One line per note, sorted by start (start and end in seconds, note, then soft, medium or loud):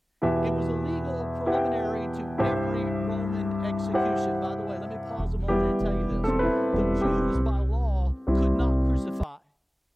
0.22 2.35 E2 medium
0.22 2.35 B2 medium
0.22 1.10 E4 medium
0.22 1.11 G4 medium
0.22 1.11 B4 medium
0.22 1.11 E5 medium
1.46 2.35 E4 medium
1.46 2.35 G4 medium
1.46 2.35 B4 medium
1.46 1.54 F#5 soft
1.54 2.39 G5 medium
2.38 4.83 C2 medium
2.38 4.83 G2 medium
2.38 3.38 E4 medium
2.38 3.38 G4 medium
2.38 3.39 C5 medium
2.38 3.39 E5 medium
3.93 4.82 E4 medium
3.93 4.82 G4 medium
3.93 4.83 C5 medium
3.93 4.83 F#5 medium
5.18 5.69 E1 medium
5.48 5.90 G3 soft
5.48 6.23 B3 soft
5.48 5.91 E4 soft
5.48 6.22 G4 medium
5.80 6.06 E1 medium
6.11 6.49 E1 medium
6.24 6.41 C4 medium
6.24 6.39 A4 medium
6.39 6.72 E4 medium
6.39 6.98 B4 medium
6.72 6.98 E1 medium
6.72 7.01 G3 soft
6.72 7.01 B3 soft
6.72 7.01 E4 soft
7.01 7.29 E1 medium
7.01 7.47 C4 soft
7.01 7.46 G4 medium
7.35 8.11 C2 medium
8.27 8.53 C2 medium
8.27 9.23 G3 soft
8.27 9.23 C4 soft
8.27 9.23 E4 soft
8.59 8.97 C2 medium
9.20 9.23 C2 medium